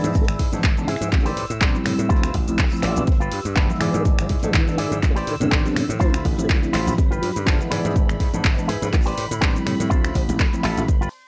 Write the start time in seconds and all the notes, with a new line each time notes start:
Already playing: E3 G#3 B3 E4 G#4 D5 E6
0.03 G#2, closed hi-hat, tambourine, high conga, cabasa
0.15 G#1 E3 G#3 B3 D4, kick, closed hi-hat, tambourine, cabasa
0.28 finger snap, closed hi-hat, cabasa
0.39 G#2, kick, open hi-hat, tambourine, low conga
0.52 G#2 E3 G#3 B3 D4, closed hi-hat, tambourine, high conga, cabasa
0.63 G#1, muted clean electric guitar stroke, kick, clap, closed hi-hat, cabasa
0.77 E3 G#3 B3 D4, muted clean electric guitar stroke, closed hi-hat, tambourine, cabasa
0.88 G#2 E4 G#4 E5, open hi-hat, tambourine
1.01 G#2, closed hi-hat, tambourine, high conga, cabasa
1.12 A1, kick, clap, closed hi-hat, cabasa
1.25 G4 B4 C5 D5, open hi-hat, tambourine, cabasa
1.36 A2, open hi-hat
1.50 A2, closed hi-hat, cabasa
1.61 A1 G3 B3 C4 D4 G4 B4 C5 D5, kick, clap, closed hi-hat, cabasa
1.75 G3 C4 E4, closed hi-hat, tambourine, high conga, cabasa
1.85 A2, finger snap, muted clean electric guitar stroke, open hi-hat, tambourine, low conga
1.99 A2, closed hi-hat, tambourine, high conga, cabasa
2.09 D2 F3 A3 C4 E4 F4 C5, kick, closed hi-hat, cabasa
2.23 finger snap, closed hi-hat, cabasa
2.34 A1, kick, open hi-hat, tambourine, low conga
2.47 A1 F3 A3 C4 E4, closed hi-hat, tambourine, high conga, cabasa
2.58 D2, muted clean electric guitar stroke, kick, clap, closed hi-hat, cabasa
2.71 F3 A3 C4 E4, muted clean electric guitar stroke, closed hi-hat, tambourine, cabasa
2.83 A1 E4 F4 D5, clap, open hi-hat
2.96 A1, closed hi-hat, tambourine, high conga, cabasa
3.07 G1, kick, closed hi-hat, cabasa
3.20 F4 G4 B4, closed hi-hat, tambourine, cabasa
3.32 G2, open hi-hat, tambourine
3.45 G2, closed hi-hat, cabasa
3.55 G1 F3 A3 B3 D4 F4 G4 B4, kick, clap, closed hi-hat, cabasa
3.70 E3 G#3 B3 E4, closed hi-hat, tambourine, high conga, cabasa
3.80 G#2 E4 G#4 D5, finger snap, open hi-hat, tambourine, low conga
3.94 G#2, closed hi-hat, tambourine, high conga, cabasa
4.05 G#1 E3 G#3 B3 D4, kick, closed hi-hat, cabasa
4.19 finger snap, closed hi-hat, cabasa
4.29 G#2, kick, open hi-hat, tambourine, low conga
4.43 G#2 E3 G#3 B3 D4, closed hi-hat, tambourine, high conga, cabasa
4.53 G#1, muted clean electric guitar stroke, kick, clap, closed hi-hat, cabasa
4.67 E3 G#3 B3 D4, muted clean electric guitar stroke, closed hi-hat, tambourine, cabasa
4.78 G#2 E4 G#4 D5, open hi-hat
4.91 G#2, closed hi-hat, tambourine, high conga, cabasa
5.03 A1, kick, clap, closed hi-hat, cabasa
5.16 G4 B4 C5 D5, open hi-hat, cabasa
5.27 A2, open hi-hat, tambourine
5.40 A2 G3 B3 C4 D4, closed hi-hat, tambourine, low conga, cabasa
5.51 A1 G4 B4 C5 D5, kick, clap, closed hi-hat, cabasa
5.65 G3 B3 C4 D4, closed hi-hat, tambourine, high conga, cabasa
5.76 A2, finger snap, muted clean electric guitar stroke, open hi-hat, tambourine, low conga
5.89 A2, closed hi-hat, tambourine, high conga, cabasa
6.00 D2 F3 A3 C4 E4 F4 C5 B5, kick, closed hi-hat, cabasa
6.14 finger snap, closed hi-hat, cabasa
6.25 A1, kick, open hi-hat, tambourine, low conga
6.38 A1 F3 A3 C4 E4, closed hi-hat, tambourine, high conga, cabasa
6.49 D2, muted clean electric guitar stroke, kick, clap, closed hi-hat, tambourine, cabasa
6.62 F3 A3 C4 E4, muted clean electric guitar stroke, closed hi-hat, cabasa
6.73 A1 E4 F4 C5, clap, open hi-hat, tambourine
6.87 A1, closed hi-hat, tambourine, high conga, cabasa
6.98 G1, kick, closed hi-hat, tambourine, cabasa
7.11 F4 G4 B4, closed hi-hat, tambourine, cabasa
7.22 G2, open hi-hat, tambourine
7.36 G2, closed hi-hat, tambourine, cabasa
7.46 G1 F3 A3 B3 D4 F4 G4 A4, kick, clap, closed hi-hat, cabasa
7.60 E3 G#3 B3 E4, closed hi-hat, tambourine, high conga, cabasa
7.71 G#2 E4 G#4 D5, finger snap, open hi-hat, tambourine, low conga
7.85 G#2, closed hi-hat, tambourine, high conga, cabasa
7.96 G#1 E3 G#3 B3 D4, kick, closed hi-hat, tambourine, cabasa
8.09 finger snap, closed hi-hat, cabasa
8.20 G#2, kick, open hi-hat, tambourine, low conga
8.33 G#2 E3 G#3 B3 D4, closed hi-hat, tambourine, high conga, cabasa
8.43 G#1, muted clean electric guitar stroke, kick, clap, closed hi-hat, tambourine, cabasa
8.57 E3 G#3 B3 D4, muted clean electric guitar stroke, closed hi-hat, cabasa
8.68 G#2 E4 G#4 B4, open hi-hat, tambourine
8.82 G#2, closed hi-hat, tambourine, high conga, cabasa
8.93 A1, kick, clap, closed hi-hat, cabasa
9.06 G4 B4 C5 D5, open hi-hat, tambourine, cabasa
9.18 A2, open hi-hat, tambourine
9.31 A2, closed hi-hat, cabasa
9.41 A1 G3 B3 C4 D4 G4 B4 C5 D5, kick, clap, closed hi-hat, cabasa
9.55 G3 C4 E4, closed hi-hat, tambourine, high conga, cabasa
9.66 A2, finger snap, muted clean electric guitar stroke, open hi-hat, tambourine, low conga
9.80 A2, closed hi-hat, tambourine, high conga, cabasa
9.90 D2 F3 A3 C4 E4 F4 C5, kick, closed hi-hat, tambourine, cabasa
10.05 finger snap, closed hi-hat, cabasa
10.15 A1, kick, open hi-hat, tambourine, low conga
10.29 A1 F3 A3 C4 E4, closed hi-hat, tambourine, high conga, cabasa
10.39 D2, muted clean electric guitar stroke, kick, clap, closed hi-hat, tambourine, cabasa
10.52 F3 A3 C4 E4, muted clean electric guitar stroke, closed hi-hat, tambourine, cabasa
10.63 A1 E4 F4 A4, clap, open hi-hat, tambourine
10.77 A1, closed hi-hat, tambourine, high conga, cabasa
10.88 G1, kick, closed hi-hat, tambourine, cabasa
11.01 F4 G4 B4, closed hi-hat, tambourine, cabasa